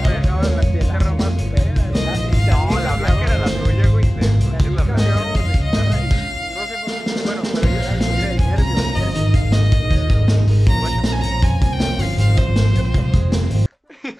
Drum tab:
CC |----------------|----------------|----------------|----------------|
HH |x-x-x-x-x-x-x-x-|x-x-x-x-x-x-x-x-|x-x-x-x-x-x-x-x-|x-x-x-x-x-x-x-x-|
SD |----o-------o---|----o-------o---|----o-------o---|----o-------o---|
BD |o-o---o-o-o-----|o-o-----o-o-----|o-o---o-o-o-----|o-o-----o-o-----|

CC |x---------------|x---------------|----------------|----------------|
HH |----------------|--x-x-x-x-x-x-o-|x-x-x-x-x-x-x-o-|x-x-x-x-x-x-x-o-|
SD |--------o-ooo-oo|----o-------o---|----o-------o---|----o-------o---|
BD |o---------------|o-------o-o-----|--o---o-o-o-----|o-------o-o-----|

CC |----------------|
HH |x-x-x-x-x-x-x-o-|
SD |----o-------o---|
BD |--o-----o-o-----|